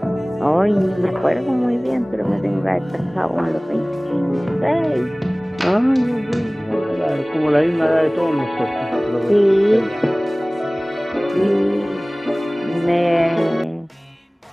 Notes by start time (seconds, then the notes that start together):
Already playing: A5
0.02 E1 E3 F#3 A3 D4 F#4 A4 E5, kick, closed hi-hat
0.40 closed hi-hat
0.76 B1 F#4 D5, kick, closed hi-hat
1.07 C#5
1.13 F#4 D5, clap, closed hi-hat
1.51 closed hi-hat
1.88 C2, closed hi-hat
2.24 C#2 C#3 F3 B3 D4 F4 B4, kick, closed hi-hat
2.62 closed hi-hat
3.00 kick, closed hi-hat
3.36 F4 D5, clap, closed hi-hat
3.73 D2 F4 C#5, closed hi-hat
4.10 A#1 D4 B4, closed hi-hat
4.29 B3 G#4
4.48 B1 D3 E3 A3 C#4 A4, kick, closed hi-hat
4.84 closed hi-hat
5.22 F#2, kick, closed hi-hat
5.59 clap, closed hi-hat
5.96 D3 E3 A3 C#4, closed hi-hat
6.33 G#1, kick, closed hi-hat
6.70 A3 B3 C#4 E4 G#4 A4 C#5
7.81 B3 E4 G#4 A4 C#5
8.20 B5
8.39 G#5
8.57 F#5
8.76 E5
8.92 D3 B3 E4 F#4 A4 D5
10.03 B3 E4 F#4 A4 C#5
10.13 D5
10.42 F#5
10.60 E5
10.98 D5
11.13 C#3 B3 D4 F4 G#4 C5
11.23 C#5
12.26 B3 D4 F4 G#4 D5
13.36 F#3 A3 E4 F#4 G#4 C#5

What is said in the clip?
Ay, ni me acuerdo muy bien, pero me tengo que haber casado a los 26. Ah, yo sé, buena edad, como la misma edad de todos nosotros, a los Sí. 26 años. Sí, me...